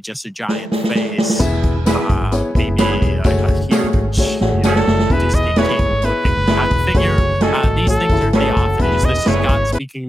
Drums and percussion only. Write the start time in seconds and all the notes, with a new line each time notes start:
0.49 snare
0.72 snare
0.84 snare
0.95 snare
1.18 snare
1.29 snare
1.40 kick, crash, tambourine
1.63 kick, closed hi-hat
1.86 snare, closed hi-hat, tambourine
2.00 snare
2.09 kick, closed hi-hat
2.32 closed hi-hat, tambourine
2.55 kick, closed hi-hat
2.78 snare, closed hi-hat, tambourine
3.02 kick, closed hi-hat
3.24 kick, closed hi-hat, tambourine
3.37 snare
3.48 kick, closed hi-hat
3.71 snare, closed hi-hat, tambourine
3.84 closed hi-hat
3.93 kick, closed hi-hat
4.17 kick, snare, tambourine
4.41 snare
4.64 snare, tambourine
4.76 snare
4.87 snare
4.99 snare
5.10 kick, closed hi-hat
5.34 kick, closed hi-hat
5.56 snare, closed hi-hat
5.69 closed hi-hat
5.79 kick, closed hi-hat
6.02 closed hi-hat
6.25 kick, closed hi-hat
6.47 snare, closed hi-hat
6.71 kick, closed hi-hat
6.95 kick, closed hi-hat
7.18 kick, closed hi-hat
7.41 snare, closed hi-hat
7.54 closed hi-hat
7.63 kick, closed hi-hat
7.87 kick, closed hi-hat
8.09 kick, closed hi-hat
8.21 closed hi-hat
8.33 snare, closed hi-hat
8.57 kick, closed hi-hat
8.79 kick, closed hi-hat
8.91 snare
9.02 kick, closed hi-hat
9.26 snare, closed hi-hat
9.49 kick, closed hi-hat
9.72 closed hi-hat